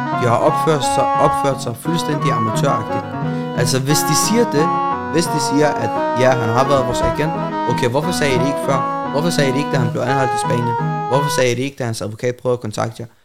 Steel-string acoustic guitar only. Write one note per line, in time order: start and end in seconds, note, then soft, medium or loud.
0.11 0.29 C#3 medium
0.11 0.30 F3 medium
0.11 0.30 G#3 medium
0.11 0.30 B3 medium
0.45 0.63 C#3 medium
0.45 0.63 F3 medium
0.45 0.64 G#3 medium
0.45 0.64 B3 medium
0.80 1.06 F#2 medium
1.13 1.32 C#3 medium
1.13 1.32 F#3 medium
1.13 1.33 A#3 medium
1.13 1.33 C#4 medium
1.49 1.68 C#3 medium
1.49 1.68 F#3 medium
1.49 1.68 A#3 medium
1.49 1.68 C#4 medium
1.85 2.10 B2 medium
2.18 2.37 D#3 medium
2.18 2.37 F#3 medium
2.18 2.37 A#3 medium
2.18 2.37 B3 medium
2.52 2.71 D#3 medium
2.52 2.71 F#3 medium
2.52 2.72 A#3 soft
2.52 2.72 B3 medium
2.87 3.13 G#2 medium
3.21 3.39 D#3 medium
3.21 3.39 F#3 medium
3.21 3.39 G#3 medium
3.21 3.40 B3 medium
3.54 3.73 D#3 medium
3.54 3.73 F#3 medium
3.54 3.73 G#3 medium
3.54 3.73 B3 medium
3.89 4.15 C#3 medium
4.22 4.40 C#3 medium
4.22 4.41 F3 medium
4.22 4.41 G#3 medium
4.22 4.41 C#4 medium
4.55 4.74 C#3 medium
4.55 4.74 F3 medium
4.55 4.75 G#3 medium
4.55 4.75 C#4 medium
4.90 5.16 F#2 medium
5.24 5.43 C#3 medium
5.24 5.43 F#3 medium
5.24 5.44 A#3 medium
5.24 5.44 C#4 medium
5.58 5.78 C#3 medium
5.58 5.78 F#3 medium
5.58 5.79 A#3 medium
5.58 5.79 C#4 medium
5.95 6.21 B2 medium
6.29 6.48 F#3 medium
6.29 6.48 A#3 medium
6.29 6.49 B3 medium
6.29 6.49 D#4 medium
6.63 6.82 F#3 medium
6.63 6.83 A#3 soft
6.63 6.83 B3 medium
6.63 6.83 D#4 medium
7.00 7.25 E2 medium
7.33 7.52 E3 medium
7.33 7.52 G#3 medium
7.33 7.52 B3 medium
7.33 7.52 D#4 medium
7.68 7.86 E3 medium
7.68 7.86 G#3 medium
7.68 7.86 B3 medium
7.68 7.87 D#4 medium
8.01 8.27 F#2 medium
8.34 8.53 E3 medium
8.34 8.54 F#3 medium
8.34 8.54 B3 medium
8.34 8.54 C#4 medium
8.69 8.88 E3 medium
8.69 8.88 F#3 medium
8.69 8.88 A#3 medium
8.69 8.88 C#4 medium
9.03 9.30 B2 medium
9.36 9.56 D#3 medium
9.36 9.56 F#3 medium
9.36 9.57 B3 medium
9.36 9.57 D#4 medium
9.72 9.92 D#3 medium
9.72 9.92 F#3 medium
9.72 9.92 B3 medium
9.72 9.92 D#4 medium
10.08 10.35 G#2 soft
10.42 10.62 D#3 medium
10.42 10.62 G#3 medium
10.42 10.62 B3 medium
10.42 10.63 D#4 medium
10.78 10.97 D#3 medium
10.78 10.97 G#3 medium
10.78 10.97 B3 medium
10.78 10.97 D#4 medium
11.13 11.39 D#3 medium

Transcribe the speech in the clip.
de har opført sig, opført sig fuldstændig amatøragtigt. Altså hvis de siger det, hvis de siger, at ja, han har været vores agent, okay, hvorfor sagde I det ikke før? Hvorfor sagde I det ikke, da han blev anholdt i Spanien? Hvorfor sagde I det ikke, da hans advokat prøvede at kontakte jer?